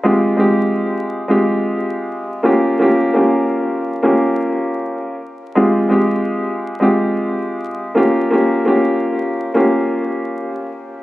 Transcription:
X:1
M:4/4
L:1/16
Q:"Swing 16ths" 1/4=87
K:Fm
V:1 name="Grand piano"
[A,CFG]2 [A,CFG]4- [A,CFG] [A,CFG]6 z [B,DFG]2 | [B,DFG]2 [B,DFG]4- [B,DFG] [B,DFG]6 z3 | [A,CFG]2 [A,CFG]4- [A,CFG] [A,CFG]6 z [B,DFG]2 | [B,DFG]2 [B,DFG]4- [B,DFG] [B,DFG]6 z3 |]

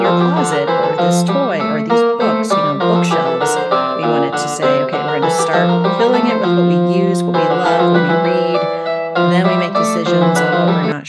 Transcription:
X:1
M:12/8
L:1/16
Q:3/8=66
K:F
V:1 name="Harpsichord"
A G A B c A6- A B2 c2 d2 B A G A B c | d6 c3 B A G A B c B A c6- c | c2 A2 =B2 c2 d2 e2 f2 e2 d2 c2 B2 A2 |]
V:2 name="Harpsichord" clef=bass
F,2 D,2 E,2 F,2 G,2 A,2 B,2 A,2 G,2 F,2 E,2 D,2 | C,2 B,,2 D,2 C,2 D,2 E,2 F,2 G,2 A,2 F,6 | E, D, E, F, G, E,6- E, F,2 G,2 A,2 F, E, D, F, G, A, |]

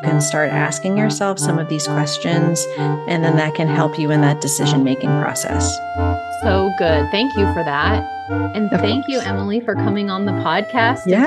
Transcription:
X:1
M:12/8
L:1/16
Q:3/8=44
K:Gdor
V:1 name="Soprano saxophone"
e4- e z d4 c2 B8- B c d e | f4 g2 a4 g2 f4- f z e6 |]
V:2 name="Alto saxophone"
G2 G2 G2 G2 G2 G2 G2 G2 G2 G2 G2 G2 | A2 A2 A2 A2 A2 A2 B2 B2 B2 G2 G2 G2 |]
V:3 name="Clarinet"
D2 D2 D2 D2 D2 D2 D2 D2 D2 D2 D2 D2 | D2 D2 D2 D2 D2 D2 D2 D2 D2 ^C2 C2 C2 |]
V:4 name="Bass clarinet" clef=bass
D,2 D,2 D,2 D,2 D,2 D,2 D,2 D,2 D,2 D,2 D,2 D,2 | F,,2 F,,2 F,,2 F,,2 F,,2 F,,2 G,,2 G,,2 G,,2 A,,2 A,,2 A,,2 |]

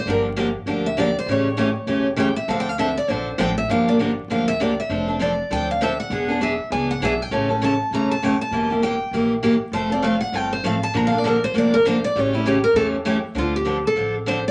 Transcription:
X:1
M:4/4
L:1/8
Q:"Swing" 1/4=198
K:Dm
V:1 name="Steel-string acoustic guitar"
B z4 e d c | ^c4 z2 g e | (3f g f e d c2 g e | f d z2 f e d e- |
e2 d2 g f e ^f- | ^f2 e2 ^g f e =g- | g2 a2 b a g a- | a2 g3 z3 |
c d f ^f g c =f a | (3b f d B c d B c d | ^c E G B A z3 | F G2 A2 z c z |]
V:2 name="Steel-string acoustic guitar"
[D,F,B,DG] z [D,F,B,DG] z [D,F,B,DG] z [D,F,B,DG] z | [^C,E,A,^CG] z [C,E,A,CG] z [C,E,A,CG] z [C,E,A,CG] z | [D,F,CDA] z [D,F,CDA] z [D,F,CDA] z [D,F,CDA] z | [D,F,B,DG] [B,DG] [D,F,B,DG] z [D,F,B,DG] z [D,F,B,DG] z |
[F,CDA] [CDA] [F,CDA] z [F,CDA] z [F,CDA] z | [E,=B,D^G] [B,DG] [E,B,DG] z [E,B,DG] z [E,B,DG] z | [^C,E,A,^CA] [A,CA] [C,E,A,CA] z [C,E,A,CA] z [C,E,A,CA] z | [E,B,EG] [B,EG] [E,B,EG] z [E,B,EG] z [E,B,EG] z |
[F,A,CFA] [CFA] [F,A,CFA] z [F,A,CFA] z [F,A,CFA] z | [D,F,B,DA] [B,DA] [D,F,B,DA] z [D,F,B,DA] z [D,F,B,DA] z | [^C,E,A,^CG] [A,CG] [C,E,A,CG] z [C,E,A,CG] z [C,E,A,CG] z | [D,F,CDA] z [D,F,CDA] z [D,F,CDA] z [D,F,CDA] z |]
V:3 name="Upright bass" clef=bass
G,,,4 D,,4 | A,,,4 E,,,4 | D,,4 B,,,2 A,,,2 | G,,,4 D,,4 |
F,,,4 D,,4 | E,,,4 ^C,,2 =B,,,2 | A,,,4 E,,,4 | E,,,4 B,,,4 |
F,,,4 G,,,2 A,,,2 | B,,,4 F,,,4 | A,,,4 E,,4 | D,,4 A,,,4 |]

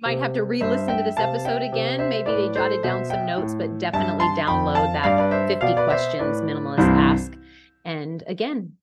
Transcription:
X:1
M:3/4
L:1/16
Q:1/4=107
K:C
V:1 name="Grand piano"
z4 [ce]2 [eg]2 [fa]2 [eg]2- | [eg]2 [ce]2 [Bd]2 [Ac]2 [ce]2 [eg]2 | z4 [ea]2 [ac']2 [gb]2 [fa]2 | [df] [Bd] [ce]2 [df] [Bd] [ce]2 [Bd]4 |
[C,,G,,E,G,CEc]2 z8 z2 |]
V:2 name="Grand piano" clef=bass
C,4 G,,4 C,4 | C,4 A,,4 B,,4 | A,,4 G,,4 F,,4 | G,,4 B,,4 A,,4 |
z12 |]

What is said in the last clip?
might have to re-listen to this episode again maybe they jotted down some notes but definitely download that 50 questions minimalist ask and again